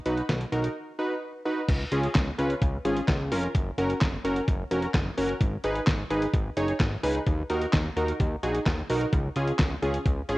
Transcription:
0.06 B1 D#4 F#4 B4, closed hi-hat
0.17 closed hi-hat
0.29 B1, snare, closed hi-hat
0.41 closed hi-hat
0.52 B1 D#4 F#4 A#4, closed hi-hat
0.64 closed hi-hat
0.99 D#4 F#4 B4
1.45 D#4 F#4 B4
1.69 C#2, kick, closed hi-hat, crash
1.92 C#2 C#4 F4 G#4, closed hi-hat
2.03 closed hi-hat
2.15 C#2, kick, snare, clap, closed hi-hat
2.38 C#2 C#4 F4 B4, closed hi-hat
2.50 closed hi-hat
2.62 C#2, kick, closed hi-hat
2.85 G#1 C#4 F4 G#4, closed hi-hat
2.97 closed hi-hat
3.08 C#2, kick, snare, clap, closed hi-hat
3.31 F1 C#4 F4 A#4, open hi-hat
3.43 closed hi-hat
3.55 F#1, kick, closed hi-hat
3.78 F#1 C#4 F#4 A#4, closed hi-hat
3.90 closed hi-hat
4.01 F#1, kick, snare, clap, closed hi-hat
4.24 F#1 C#4 F#4 A#4, closed hi-hat
4.36 closed hi-hat
4.48 F#1, kick, closed hi-hat
4.71 F1 C#4 F#4 A#4, closed hi-hat
4.82 closed hi-hat
4.94 F#1, kick, snare, clap, closed hi-hat
5.17 F#1 C#4 F#4 A#4, open hi-hat
5.29 closed hi-hat
5.41 G#1, kick, closed hi-hat
5.64 G#1 D#4 G#4 B4, closed hi-hat
5.76 closed hi-hat
5.87 G#1, kick, snare, clap, closed hi-hat
6.10 G#1 D#4 G#4 B4, closed hi-hat
6.22 closed hi-hat
6.34 G#1, kick, closed hi-hat
6.57 F#1 D#4 G#4 C#5, closed hi-hat
6.68 closed hi-hat
6.80 G#1, kick, snare, clap, closed hi-hat
7.03 C#2 D#4 G#4 B4, open hi-hat
7.15 closed hi-hat
7.26 D#2, kick, closed hi-hat
7.50 D#2 D#4 F#4 A#4, closed hi-hat
7.61 closed hi-hat
7.73 D#2, kick, snare, clap, closed hi-hat
7.96 D#2 D#4 F#4 A#4, closed hi-hat
8.08 closed hi-hat
8.20 D#2, kick, closed hi-hat
8.43 A#1 D#4 F#4 G#4, closed hi-hat
8.54 closed hi-hat
8.66 D#2, kick, snare, clap, closed hi-hat
8.89 B1 D#4 F#4 A#4, open hi-hat
9.01 closed hi-hat
9.13 C#2, kick, closed hi-hat
9.36 C#2 C#4 F4 G#4, closed hi-hat
9.47 closed hi-hat
9.59 C#2, kick, snare, clap, closed hi-hat
9.82 C#2 C#4 F4 G#4, closed hi-hat
9.94 closed hi-hat
10.06 C#2, kick, closed hi-hat
10.29 G#1 C#4 F4 G#4, closed hi-hat

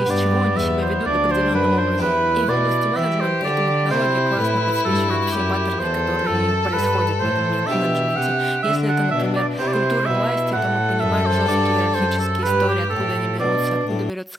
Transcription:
Already playing: B4
0.05 G2 B3 D4 G4
0.10 G2 D5
0.57 E2 E5
0.82 C5
1.05 D2 D4 D5
1.31 C5
1.52 F#2 B4
1.78 C5
1.98 E2 E4 G4 B4
2.48 B2 D5
2.96 E3 G4 E5
3.20 C5
3.44 D3 D5
3.89 C3 E4 G4 C5
3.93 E4
4.38 A2 B4
4.85 G2 A4
5.10 F#4
5.31 F#2 G4
5.79 E2 A4 C5
6.26 F#2 A4
6.73 G2 B4
7.20 A2 C5
7.66 B2 D4 G4 E5
7.71 B2 G4
8.16 C3 F#5
8.63 D3 D4 E5
8.89 F#5
9.11 B2 E5
9.36 D5
9.58 C3 E4 G4 C5
9.67 D5
9.73 C5
10.05 B2 E5
10.53 A2 A4 F#5
11.00 F#2 E5
11.26 C5
11.46 B3 D4 G4 D5
11.50 G2
11.94 C5
11.98 F#2
12.19 A4
12.43 G2 G4 B4
12.68 G4
12.89 A2 A4
13.40 B2 D4 D5
13.88 A2

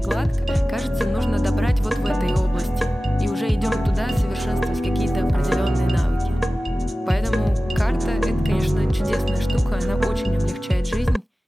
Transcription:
Already playing: A3 E4 F#4 C#5 E5
0.02 A1, shaker
0.11 cross-stick, shaker
0.25 kick
0.33 E1, shaker
0.48 C#4, claves
0.55 kick, shaker
0.78 shaker
0.83 B4
0.93 D4
1.01 cross-stick, shaker
1.18 B3
1.23 E1, claves
1.38 F#5, shaker
1.46 F#1, shaker
1.68 kick
1.83 shaker
1.91 cross-stick, shaker
2.06 claves
2.10 D4, shaker
2.28 claves
2.36 E1, kick, shaker
2.59 shaker
2.80 C#4, cross-stick, shaker
3.04 G1, claves
3.19 G4, shaker
3.27 shaker
3.49 E1, kick, claves
3.62 A3, shaker
3.72 E1, cross-stick, shaker
3.86 kick
3.94 E1, shaker
4.09 claves
4.17 E1 B3, kick, shaker
4.26 E4
4.40 shaker
4.63 cross-stick, shaker
4.84 G1, claves
4.99 D5, shaker
5.07 E1, shaker
5.30 kick
5.34 C#3
5.44 shaker
5.52 B1, cross-stick, shaker
5.67 claves
5.75 shaker
5.89 claves
5.97 E1 A3, kick, shaker
6.20 shaker
6.40 F#4, cross-stick, shaker
6.65 E1, claves
6.80 C#5, shaker
6.88 shaker
7.10 kick, claves
7.25 A1, shaker
7.33 cross-stick, shaker
7.47 kick
7.55 E1, shaker
7.70 claves
7.78 kick, shaker
7.89 E3
8.00 D3, shaker
8.23 cross-stick, shaker
8.36 B4
8.45 E1, claves
8.52 F#3
8.60 shaker
8.68 F#1, shaker
8.90 kick
9.00 C#4
9.05 shaker
9.13 cross-stick, shaker
9.28 claves
9.36 shaker
9.50 claves
9.58 E1, kick, shaker
9.81 shaker
9.95 C#4
10.00 A3 G4, cross-stick, shaker
10.25 G1, claves
10.40 shaker
10.48 shaker
10.71 kick, claves
10.76 D4
10.80 F#4
10.85 shaker
10.89 D1 E5, cross-stick, shaker
11.08 kick, cross-stick

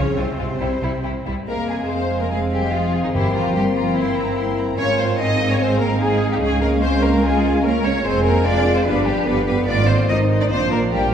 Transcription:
Already playing: C#3 C#4 C#5
0.16 C2 C3 G#3 C4 F4 C5
0.39 C2 G#3 F4
0.61 C2 G3 E4
0.82 C2 G3 E4
1.04 C2 G3 E4
1.26 C2 G3 E4
1.47 F1 G#3 A#3 C4 A#4 F5
1.69 G#3 G#4 G#5
1.89 G#3 C4 C5 F5
2.11 G#5
2.21 A#3 A#4
2.31 G#3 C4 G#4 F5
2.52 G3 G4 G#5
2.72 F3 F4 G#4 F5
2.94 G#5
3.04 D#3 D#4
3.13 G1 G2 E3 A#3 E4 G4 G5 C6
3.34 F3 F4 A#5
3.55 G3 A#3 G4 C6
3.75 F3 F4 A#5
3.96 E3 C4 E4 C6
4.17 A#5
4.37 E4 C6
4.58 A#5
4.77 G#1 G#3 C4 C#4 F4 C#5 F5 G#5
4.99 C4 C5 F5
5.19 C4 D#4 D#5 G#5
5.40 F5
5.50 C#4 C#5
5.60 G#3 C4 C5 G#5
5.80 A#3 A#4 F5
6.01 G#3 D#4 G#4 G#5
6.22 F5
6.32 G3 G4
6.41 C#2 G#3 C#4 G#4 G#5
6.61 A#3 A#4 F5
6.82 C4 C5 G#5
7.03 A#3 A#4 F5
7.23 G#3 F4 G#4 G#5
7.43 F5
7.64 A#3 C#4 A#4 G#5
7.84 C#4 C#5 F5
8.04 F1 G#3 C4 F4 C5 G#5
8.24 A#3 A#4 G#5
8.44 F1 C4 D4 F4 D5 F5 G#5
8.66 G#5
8.75 C4 C5
8.85 G1 F3 G3 B3 D4 B4 D5 F5
9.06 G3 G4 F5
9.26 G1 D3 B3 G4 B4 F5
9.47 B3 B4 F5
9.68 G#1 D#3 A#3 C4 D4 F4 D5 D#5
9.88 C4 C5 D#5
10.09 G#1 D#3 G#3 D#4 C5 D#5
10.30 D#5
10.41 D4 D5
10.50 A#1 F3 A#3 C4 D4 C5 D5
10.71 A#3 A#4 D5
10.92 A#1 G3 A#3 F4 G4 D5

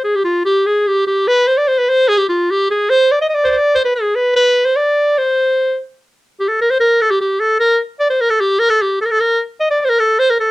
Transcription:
0.04 G#4
0.15 G4
0.24 F4
0.46 G4
0.66 G#4
0.87 G4
1.07 G4
1.28 B4
1.48 C5
1.57 D5
1.68 C5
1.78 B4
1.89 C5
2.08 G#4
2.17 G4
2.29 F4
2.50 G4
2.70 G#4
2.90 C5
3.11 D5
3.21 D#5
3.29 D#5
3.34 D5
3.44 C5 D5
3.50 C5
3.55 D5
3.75 C5
3.85 B4
3.95 G#4
4.15 B4
4.36 B4
4.65 C5
4.76 D5
5.18 C5
6.40 G4
6.49 A4
6.61 A#4
6.71 C5
6.80 A#4
7.02 A4
7.11 G4
7.21 G4
7.40 A4
7.60 A#4
8.00 D5
8.10 C5
8.21 A#4
8.30 A4
8.41 G4
8.59 A#4
8.70 A4
8.82 G4
9.01 A4
9.05 A#4
9.11 A4
9.20 A#4
9.60 D#5
9.71 D5
9.81 D5
9.85 C5
9.89 A#4
9.99 A4
10.19 C5
10.30 A#4
10.40 A4

